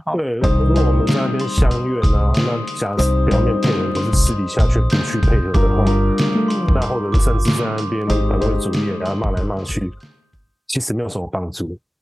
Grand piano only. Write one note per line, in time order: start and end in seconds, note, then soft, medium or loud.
0.41 0.72 G3 medium
0.41 0.72 C4 medium
0.41 0.73 D#4 medium
0.41 0.73 C5 loud
0.74 2.82 G3 medium
0.74 2.83 C4 medium
0.74 2.83 D#4 medium
0.74 2.84 C5 loud
2.97 3.28 G3 medium
2.97 3.28 C4 medium
2.97 3.29 D#4 medium
2.97 3.29 C5 loud
3.30 5.38 G3 medium
3.30 5.39 C4 medium
3.30 5.39 D#4 medium
3.30 5.39 C5 loud
5.54 5.83 G3 medium
5.54 5.84 D4 medium
5.54 5.85 F4 medium
5.54 5.85 A#4 loud
5.85 7.93 G3 medium
5.85 7.93 D4 medium
5.85 7.94 F4 medium
5.85 7.94 A#4 loud
8.07 8.37 G#3 medium
8.07 8.38 D#4 medium
8.07 8.39 G4 medium
8.07 8.39 C5 medium
8.38 10.47 G#3 medium
8.38 10.48 D#4 medium
8.38 10.48 G4 medium
8.38 10.49 C5 loud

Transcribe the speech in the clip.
对，如果我们在那边相怨啊，那假使表面配合，可是私底下却不去配合的话，嗯，那或者是甚至在那边本位主义啊，骂来骂去，其实没有什么帮助。